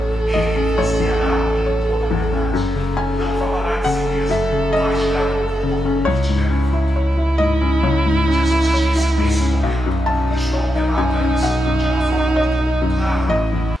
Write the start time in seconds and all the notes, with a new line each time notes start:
Already playing: A1 E2 C#4 A4 C#5
0.13 A4
0.34 E2 D#5
0.56 C#4
0.78 A1 C#5
1.00 E2
1.22 C#4
1.44 A4
1.66 C#5
1.89 A4
2.11 E2
2.32 C#4
2.53 F#1 F#2 A4
2.75 C#3
2.97 C#4 G#5
3.19 A4
3.41 C#5
3.62 A4
3.84 C#3 F#5
4.07 C#4
4.29 F#2 E5
4.52 C#3
4.73 C#4 D#5
4.97 A4
5.19 C#5
5.42 A4
5.63 C#3
5.85 C#4
6.05 C#2 E4 C#5
6.29 G#2
6.50 C#4
6.73 E4
6.96 C#5
7.17 E4
7.38 G#2 D#5
7.61 C#4
7.83 C#2 C#5
8.06 G#2
8.28 C#4
8.51 E4
8.74 C#5
8.96 E4
9.18 G#2
9.41 C#4
9.62 B1 D#4
9.86 F#2
10.06 C#4 A5
10.31 D#4
10.53 C#5
10.76 D#4
10.98 F#2 G#5
11.21 C#4
11.43 B1 F#5
11.66 F#2
11.90 C#4
12.13 D#4
12.36 C#5 D#5
12.59 D#4
12.81 F#2
13.04 C#4
13.28 A1 E4 D#5
13.52 E2